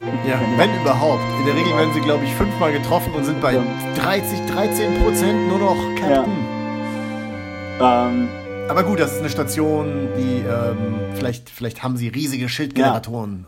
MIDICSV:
0, 0, Header, 1, 5, 480
1, 0, Start_track
1, 0, Tempo, 1023891
1, 40, Time_signature, 4, 2, 24, 8
1, 2441, Tempo, 1054482
1, 3401, Tempo, 1149425
1, 5069, End_track
2, 0, Start_track
2, 0, Title_t, "Violin"
2, 0, Program_c, 0, 40
2, 33, Note_on_c, 0, 82, 126
2, 510, Note_on_c, 0, 84, 125
2, 517, Note_off_c, 0, 82, 0
2, 988, Note_off_c, 0, 84, 0
2, 990, Note_on_c, 0, 82, 117
2, 1478, Note_on_c, 0, 79, 109
2, 1485, Note_off_c, 0, 82, 0
2, 1960, Note_off_c, 0, 79, 0
2, 1962, Note_on_c, 0, 80, 119
2, 2445, Note_on_c, 0, 82, 107
2, 2452, Note_off_c, 0, 80, 0
2, 2918, Note_on_c, 0, 81, 89
2, 2925, Note_off_c, 0, 82, 0
2, 3236, Note_on_c, 0, 79, 88
2, 3243, Note_off_c, 0, 81, 0
2, 3401, Note_on_c, 0, 78, 85
2, 3407, Note_off_c, 0, 79, 0
2, 3874, Note_off_c, 0, 78, 0
2, 3877, Note_on_c, 0, 78, 88
2, 4363, Note_on_c, 0, 79, 69
2, 4370, Note_off_c, 0, 78, 0
2, 5069, Note_off_c, 0, 79, 0
2, 5069, End_track
3, 0, Start_track
3, 0, Title_t, "Violin"
3, 0, Program_c, 1, 40
3, 34, Note_on_c, 1, 72, 89
3, 507, Note_off_c, 1, 72, 0
3, 510, Note_on_c, 1, 72, 89
3, 983, Note_off_c, 1, 72, 0
3, 988, Note_on_c, 1, 72, 82
3, 1466, Note_off_c, 1, 72, 0
3, 1473, Note_on_c, 1, 72, 80
3, 1949, Note_off_c, 1, 72, 0
3, 1959, Note_on_c, 1, 72, 85
3, 2897, Note_off_c, 1, 72, 0
3, 2919, Note_on_c, 1, 72, 70
3, 3394, Note_off_c, 1, 72, 0
3, 3401, Note_on_c, 1, 72, 74
3, 3877, Note_on_c, 1, 71, 67
3, 3883, Note_off_c, 1, 72, 0
3, 4359, Note_off_c, 1, 71, 0
3, 4361, Note_on_c, 1, 71, 66
3, 5069, Note_off_c, 1, 71, 0
3, 5069, End_track
4, 0, Start_track
4, 0, Title_t, "Viola"
4, 0, Program_c, 2, 41
4, 0, Note_on_c, 2, 65, 72
4, 42, Note_on_c, 2, 64, 75
4, 49, Note_off_c, 2, 65, 0
4, 510, Note_off_c, 2, 64, 0
4, 513, Note_on_c, 2, 64, 83
4, 985, Note_off_c, 2, 64, 0
4, 996, Note_on_c, 2, 64, 79
4, 1470, Note_off_c, 2, 64, 0
4, 1480, Note_on_c, 2, 64, 73
4, 1953, Note_off_c, 2, 64, 0
4, 1964, Note_on_c, 2, 65, 80
4, 2899, Note_off_c, 2, 65, 0
4, 2922, Note_on_c, 2, 62, 76
4, 3395, Note_off_c, 2, 62, 0
4, 3406, Note_on_c, 2, 62, 63
4, 3869, Note_off_c, 2, 62, 0
4, 3880, Note_on_c, 2, 62, 62
4, 4351, Note_off_c, 2, 62, 0
4, 4359, Note_on_c, 2, 62, 71
4, 5069, Note_off_c, 2, 62, 0
4, 5069, End_track
5, 0, Start_track
5, 0, Title_t, "Cello"
5, 0, Program_c, 3, 42
5, 33, Note_on_c, 3, 46, 90
5, 1457, Note_off_c, 3, 46, 0
5, 1478, Note_on_c, 3, 48, 74
5, 1951, Note_off_c, 3, 48, 0
5, 1963, Note_on_c, 3, 44, 88
5, 2899, Note_off_c, 3, 44, 0
5, 2918, Note_on_c, 3, 45, 75
5, 3405, Note_on_c, 3, 42, 60
5, 3412, Note_off_c, 3, 45, 0
5, 3878, Note_on_c, 3, 43, 73
5, 3884, Note_off_c, 3, 42, 0
5, 5069, Note_off_c, 3, 43, 0
5, 5069, End_track
0, 0, End_of_file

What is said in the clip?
Ja, wenn, wenn überhaupt. In der Regel überhaupt. werden sie, glaube ich, fünfmal getroffen und sind bei 30, 13 Prozent nur noch Captain. Ja. Ähm, aber gut, das ist eine Station, die ähm, vielleicht, vielleicht haben sie riesige Schildgeneratoren